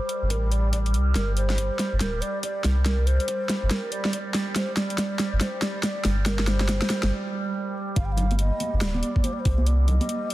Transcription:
Already playing: G3 C5
0.09 closed hi-hat
0.22 G1
0.30 A1 A#4, kick, closed hi-hat
0.51 D5, closed hi-hat
0.72 D5, kick, closed hi-hat
0.86 closed hi-hat
0.94 C2, closed hi-hat
1.15 G1 A#4, kick, snare, closed hi-hat
1.36 C5, closed hi-hat
1.50 snare, closed hi-hat
1.58 kick, closed hi-hat
1.79 snare, closed hi-hat
1.92 G1
2.00 A#4, kick, snare, closed hi-hat
2.21 D5, closed hi-hat
2.43 D5, kick, closed hi-hat
2.64 C2, snare, open hi-hat
2.85 A#4, kick, snare, closed hi-hat
3.06 C5, closed hi-hat
3.20 closed hi-hat
3.28 kick, closed hi-hat
3.49 snare, closed hi-hat
3.63 G1
3.70 A#4, kick, snare, closed hi-hat
3.92 D5, closed hi-hat
4.05 snare
4.13 D5, kick, closed hi-hat
4.34 snare, open hi-hat
4.55 C5, kick, snare, closed hi-hat
4.77 D5, snare, closed hi-hat
4.90 closed hi-hat
4.98 kick, snare, closed hi-hat
5.19 snare, closed hi-hat
5.33 G1
5.41 C5, kick, snare, closed hi-hat
5.62 D5, snare, closed hi-hat
5.83 D5, kick, snare, closed hi-hat
6.05 G1, snare, open hi-hat
6.26 A#4, kick, snare, closed hi-hat
6.39 snare
6.47 C5, snare, closed hi-hat
6.60 snare, closed hi-hat
6.69 kick, snare, closed hi-hat
6.82 snare
6.90 snare, closed hi-hat
7.03 G1, snare
7.96 G1 G3 F5, kick, closed hi-hat
8.05 G5
8.12 F5
8.17 closed hi-hat, low conga
8.31 closed hi-hat, high conga
8.39 D#5, closed hi-hat
8.60 closed hi-hat, high conga
8.73 G1
8.81 D5, snare, closed hi-hat
8.94 high conga
9.03 closed hi-hat
9.16 kick
9.24 C5, closed hi-hat, high conga
9.33 D5
9.40 C5
9.45 C2, kick, open hi-hat
9.58 high conga
9.66 D5, closed hi-hat
9.88 D#5, closed hi-hat, low conga
10.01 closed hi-hat, high conga
10.09 closed hi-hat

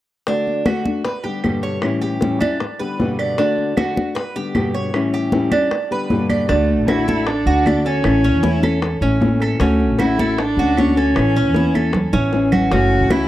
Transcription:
0.27 D3 A3 D4 F#4, high bongo, high conga
0.47 high conga
0.66 D3 A3 D4 F#4, high bongo, high conga, claves
0.85 A3 D4 F#4, high bongo, high conga
1.05 B4, muted nylon-string guitar stroke, high bongo, high conga
1.24 D3 G3 B3 G4, high conga
1.44 G2 B2 D3 G3 B3 G4, high bongo, low bongo, high conga, claves
1.63 C#5, high bongo, high conga
1.82 A2 E3 G3 C#4 E4, high bongo, high conga, claves
2.01 G4, high conga
2.21 A2 E3 G3 C#4 E4, high bongo, high conga
2.41 G3 C#4 D4 E4, high bongo, high conga, claves
2.60 muted nylon-string guitar stroke, high bongo, high conga
2.80 D3 G3 B3 G4 B4, high conga
2.99 G2 B2 D3 G3 B3 G4, high bongo, low bongo, high conga
3.19 D5, high bongo, claves
3.38 D3 A3 D4 F#4, high bongo, high conga
3.58 high conga
3.76 D3 A3 D4 F#4, high bongo, high conga, claves
3.96 A3 D4 F#4, high bongo, high conga
4.15 B4, muted nylon-string guitar stroke, high bongo, high conga
4.36 D3 G3 B3 G4, high conga
4.55 G2 B2 D3 G3 B3 G4, high bongo, low bongo, high conga, claves
4.74 C#5, high bongo, high conga
4.94 A2 E3 G3 C#4 E4, high bongo, high conga, claves
5.13 G4, high conga
5.32 A2 E3 G3 C#4 E4, high bongo, high conga
5.52 G3 D4, high bongo, high conga, claves
5.71 muted nylon-string guitar stroke, high bongo, high conga
5.91 D3 G3 B3 G4 B4, high conga
6.10 G2 B2 D3 G3 B3 G4, high bongo, low bongo, high conga
6.30 D5, high bongo, high conga, claves
6.49 D2 D3 A3 D4 F#4, high bongo
6.69 high conga
6.79 A1
6.88 D3 A3 D4 E4 F#4, high bongo, high conga, claves
7.08 A3 D4 F#4 A4, high bongo, high conga
7.27 D4, muted nylon-string guitar stroke, high bongo, high conga
7.46 D2 A3 D4 F#4, high conga
7.65 D3 A3 D4 F#4 D5, high bongo, low bongo, high conga, claves
7.85 C#4 A4, high bongo, high conga
8.04 A1 E3 A3 C#4 E4, high bongo, high conga, claves
8.24 C#4, high conga
8.34 E2
8.42 E3 A3 C#4 E4, high bongo, high conga
8.62 A3 C#4 E4 A4, high bongo, high conga, claves
8.82 muted nylon-string guitar stroke, high bongo, high conga
9.01 A1 A3 C#4 E4, high conga
9.20 E3 A3 C#4 E4, high bongo, low bongo, high conga
9.40 A4, high bongo, claves
9.60 D2 D3 A3 C#4 F#4, high bongo, high conga
9.80 high conga
9.90 A1
9.99 D3 A3 C#4 E4 F#4, high bongo, high conga, claves
10.18 A3 C#4 F#4 A4, high bongo, high conga
10.38 D4, muted nylon-string guitar stroke, high bongo, high conga
10.57 D2 A3 C#4 F#4, high conga
10.77 D3 A3 C#4 F#4 C#5, high bongo, low bongo, high conga, claves
10.96 C#4 A4, high bongo, high conga
11.15 A1 E3 B3 C#4 E4, high bongo, high conga, claves
11.36 C#4, high conga
11.46 E2
11.54 E3 B3 C#4 E4, high bongo, high conga
11.74 B3 C#4 E4 A4, high bongo, high conga, claves
11.93 muted nylon-string guitar stroke, high bongo, low conga
12.13 A1 B3 C#4 E4, low conga
12.32 E3 B3 C#4 E4, high bongo, low bongo
12.52 F#4, high bongo, low conga, claves
12.71 F#1 C#3 E3 A3 C#4 F#4, high bongo, high conga
12.92 high conga
13.01 C#2
13.10 C#3 E3 A3 C#4 E4 F#4, high bongo, high conga, claves

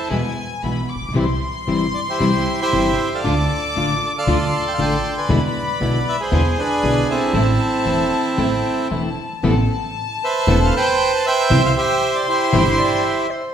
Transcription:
0.09 E2 B2 E3 G#3 B3 E4 G#5
0.63 B1 B2 E3 G#3 B3 E4 B5
0.90 D6
0.95 A1
1.01 A#1
1.09 B1
1.14 C2 C3 E3 G3 C4 E4 C6
1.67 G1 C3 E3 G3 C4 E4
1.94 D5
2.10 E4 G4 C5
2.19 C2 C3 E3 G3 C4 E4
2.62 G4 C5 E5
2.72 G1 C3 E3 G3 C4 E4
3.15 A4 D5 F5
3.24 D2 D3 A3 D4 F4 D6
3.75 A1 D3 A3 D4 F4
4.07 A5
4.18 A4 D5 F5
4.27 D2 D3 A3 D4 F4 C6
4.68 G5
4.74 F5
4.79 A1 D3 A3 D4 F4 G5
5.18 B4 D5 G#5
5.29 E2 B2 D3 G#3 B3 D4 E4 B5
5.81 B1 B2 D3 G#3 B3 D4 E4
6.09 E5
6.21 G#4 C5
6.30 E2 B2 D3 G#3 B3 D4 E4 G#5
6.59 D4 G#4 B4
6.83 B1 B2 D3 G#3 B3 D4 E4
7.10 C4 E4 A4
7.33 A1 E3 A3 C4 E4 A5
7.86 E1 E3 A3 C4 E4
8.36 A1 E3 A3 C4 E4 G5
8.89 E1 E3 A3 C4 E4 A5
9.43 A1 C3 E3 A3 B3 C4 E4 A4 A5
10.24 B4 C5 E5
10.47 E1 C3 E3 A3 B3 C4 E4 A4
10.64 F5
10.76 B4 C5 G5
11.15 A5
11.26 C5 E5 G5
11.50 C2 C3 E3 G3 C4 E4 G4 C6
11.66 F5
11.76 G4 C5 E5
12.15 D5
12.28 E4 G4 C5
12.53 G1 C3 E3 G3 C4 E4 G4
12.78 D5
13.04 E5
13.31 C5

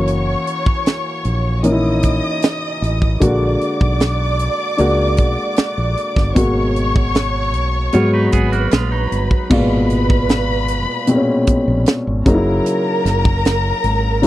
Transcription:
Already playing: F#1 E3 A#3 C#4 F#4 C#5 C#6
0.07 closed hi-hat
0.47 closed hi-hat
0.66 kick
0.86 snare, closed hi-hat
1.24 A#1, closed hi-hat
1.63 E3 A#3 C#4 D#4 D#5 D#6, closed hi-hat
1.72 E4
2.03 kick, closed hi-hat
2.42 snare, closed hi-hat
2.82 A1, closed hi-hat
3.02 kick
3.20 A#1 D3 G#3 A#3 F#4 D5 D6, kick, closed hi-hat
3.61 closed hi-hat
3.81 B1, kick
4.00 snare, closed hi-hat
4.39 closed hi-hat
4.77 C#2 G#3 A#3 D4 F#4, closed hi-hat
5.17 B1, kick, closed hi-hat
5.56 muted fingered electric bass stroke, snare, closed hi-hat
5.78 A#1
5.97 closed hi-hat
6.16 G1, kick, snare
6.35 G#1 B2 G#3 A#3 F#4 C#5 C#6, kick, closed hi-hat
6.76 closed hi-hat
6.96 kick
7.15 snare, closed hi-hat
7.54 B1, closed hi-hat
7.92 G#2 F#3 G#3 B3 F4 F#4 C#5, closed hi-hat
8.14 D#4 B4
8.32 G#1 B3 G#4 B4 B5, kick, closed hi-hat
8.52 A#3 F#4, closed hi-hat
8.71 A#1 G#3 F4, snare, closed hi-hat
8.92 F#3 D#4
9.12 G1, closed hi-hat
9.31 kick
9.50 G#1 A#2 B2 G#3 F4 B4 B5, kick, crash
9.90 closed hi-hat
10.10 kick
10.29 snare, closed hi-hat
10.68 closed hi-hat
11.07 A#2 B2 G#3 C4, closed hi-hat
11.16 C#4
11.47 muted fingered electric bass stroke, kick, closed hi-hat
11.68 A#1
11.86 snare, closed hi-hat
12.07 G#1
12.25 F#1 C#3 F#3 A#3 D#4 A#4 A#5, kick, closed hi-hat
12.34 E4
12.66 closed hi-hat
13.05 F#1, snare, closed hi-hat
13.25 kick
13.45 snare, closed hi-hat
13.84 G#1, closed hi-hat
14.22 C#3 F#3 A#3, closed hi-hat

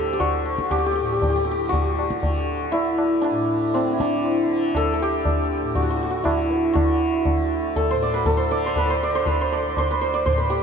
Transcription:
Already playing: D2 A2 D3 G4 A4 C5 D5
0.13 G4
0.20 F#4, tabla tin, tabla ge
0.42 D2, tabla na
0.58 tabla ke
0.71 G4, tabla na, tabla ge
0.78 G4
0.86 G4
0.91 G4
0.96 G4
1.00 A2
1.05 G4
1.12 G4
1.17 G4
1.22 G4, tabla tin, tabla ge
1.30 G4
1.36 G4
1.45 G4
1.51 G4
1.57 D3
1.69 F#4, tabla tin, tabla ge
1.99 tabla na
2.11 tabla ke
2.15 D3
2.23 tabla tin, tabla ge
2.72 D2 E4, tabla tin
2.98 tabla na
3.21 D4, tabla na
3.31 A2
3.74 C4, tabla na
3.89 D3 E4
4.00 D4, tabla ke
4.25 tabla tin
4.47 D3
4.75 A4, tabla na, tabla ge
4.94 A4
5.00 G4, tabla te
5.06 D2
5.25 tabla tin, tabla ge
5.62 A2
5.75 F#4, tabla tin, tabla ge
5.82 F#4
5.90 F#4
5.96 F#4
6.03 F#4
6.10 F#4
6.19 D3
6.24 E4, tabla na, tabla ge
6.50 tabla te
6.73 F#4, tabla na, tabla ge
7.25 tabla tin, tabla ge
7.36 D2
7.76 A4, tabla tin, tabla ge
7.91 A2 C5
8.02 D5
8.14 B4
8.25 A4, tabla tin, tabla ge
8.37 C5
8.51 D3 D5
8.66 C5
8.76 B4, tabla na, tabla ge
8.85 D5
8.90 C5
9.03 D5
9.09 D3
9.15 C5
9.26 B4, tabla tin, tabla ge
9.41 C5
9.52 D5, tabla na
9.67 D2
9.77 C5, tabla tin, tabla ge
9.91 B4
10.01 C5
10.14 D5
10.24 A2 C5, tabla tin, tabla ge
10.38 B4
10.50 G4

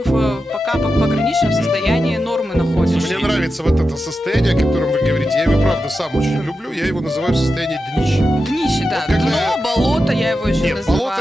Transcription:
0.05 C2 C3 D3 G3 C4 E4 C5
0.52 E5
0.74 G1 G2 D3 G3 C4 E4 D5
0.95 D2 D3 A3 C4 G4
1.20 F5
1.42 A1 A2 D3 A3 C4 G4 E5
1.63 D5
1.86 E2 E3 A#3 C4 G4 E5
2.03 D5
2.10 C5
2.54 E2 E3 A#3 C4 G4 A#4
2.76 F2 E3 F3 A3 C4 F4 A4
3.21 C2 C3 E3 A3 C4 F4
3.65 D#2 D#3 A#3 C#4 G4
3.91 A#4
4.33 A#1 A#2 D#3 A#3 C#4 G4 C#5
4.57 D2 D3 A3 C4 F#4 C5
5.01 A1 A2 D3 A3 C4 F#4
5.27 E5
5.46 G1 G2 D3 A3 B3 G4 D5 E5
5.58 E5
5.70 D5
5.82 F5
5.94 G5
6.14 D2 D3 A3 B3 G4
6.81 G1 G2 D3 A3 B3 G4
7.06 D5
7.21 F5
7.27 C2 C3 E3 B3 C4 G4 E5
7.74 G5
7.95 G1 G2 E3 B3 C4 G4 F#5
8.18 D2 D3 A3 C4 F#4
8.41 A5
8.64 A1 A2 D3 A3 C4 F#4 G5
8.86 F#5
9.09 E2 D3 E3 G3 B3 E4 G5
9.31 E5
9.76 B1 B2 D3 G3 B3 E4 D5
9.98 A1 A2 C3 G3 A3 E4 C5
10.44 E1 E2 C3 G3 A3 E4
10.67 B4
10.88 D2 D3 F#3 A3 F#4

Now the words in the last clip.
бы э, пока по- пограничном состоянии нормы находишься. Мне нравится вот это состояние, о котором вы говорите. Я его, правда, сам очень люблю. Я его называю состояние днища. Днище, да. Вот когда Дно, я- болото я его еще Нет, называю. болото